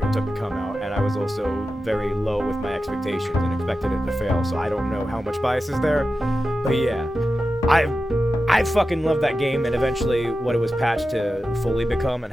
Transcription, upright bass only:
0.02 G#2
0.50 D#2
0.97 G#2
1.44 D#2
1.92 G#2
2.39 D#2
2.87 G2
3.34 F2
3.81 C2
4.30 F2
4.78 C2
5.24 F2
5.72 C2
6.20 A#1
6.68 D#2
7.15 A#1
7.63 D#2
8.10 A#1
8.58 D#2
9.05 A#1
9.52 D#2
10.00 D#2
10.49 A#1
10.97 D#2
11.44 A#1
11.91 D#2

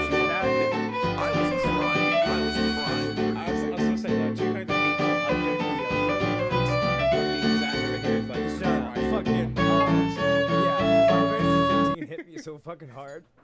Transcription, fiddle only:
0.12 D5
0.42 C5
0.72 A4
0.91 B4
1.21 D5
1.52 C5
1.64 B4
1.82 D5
2.12 E5
2.24 F#5
4.70 D5
5.00 D5
5.29 B4
5.60 A4
5.79 B4
6.09 D5
6.39 C5
6.51 B4
6.70 D5
7.00 E5
7.12 F#5
9.58 C#5
9.81 G#4
9.88 A4
10.18 C#5
10.48 C#5
10.79 E5
11.08 C#5
11.39 C#5

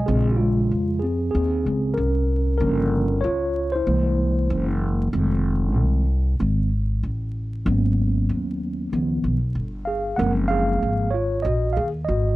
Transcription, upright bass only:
0.08 A#1
0.71 F2
1.35 D#2
1.66 C#2
1.97 C2
2.60 G1
3.24 C#2
3.87 C2
4.50 F#1
5.13 F1
5.76 C2
6.40 G#1
7.03 A1
7.66 G#1
8.29 D#2
8.93 C#2
9.24 B1
9.55 G1
10.19 F#1
10.82 G#1
11.45 A#1
11.77 D#2
12.08 G#1

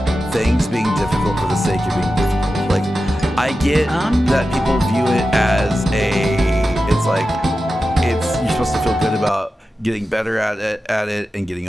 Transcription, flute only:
0.74 A5
0.85 C6
0.98 A#5
1.12 B5
1.27 A#5
1.38 A5
1.50 G5
1.65 F#5
4.28 B5
4.42 E5
4.53 G5
4.65 B5
4.80 A5
4.94 G#5
5.05 G5
5.19 F#5
5.33 G5
5.48 E5
6.76 B5
6.90 C6
7.05 B5
7.15 A5
7.28 G#5
7.44 G5
7.57 E5
7.69 F#5
7.81 G5
7.96 F#5
8.09 A4
8.21 C5
8.34 E5
8.49 F#5

